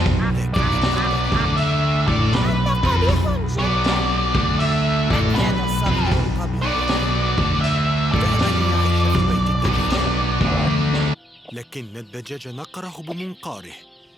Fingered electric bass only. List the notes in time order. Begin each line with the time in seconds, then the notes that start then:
0.06 B1
0.56 B1
1.32 D2
2.07 A2
2.33 B1
2.83 F2
3.09 B1
3.59 B1
4.35 D2
5.10 A2
5.36 B1
5.86 F2
6.11 B1
6.62 B1
7.38 D2
8.13 A2
8.39 F2
9.15 B1
9.65 B1
10.41 D2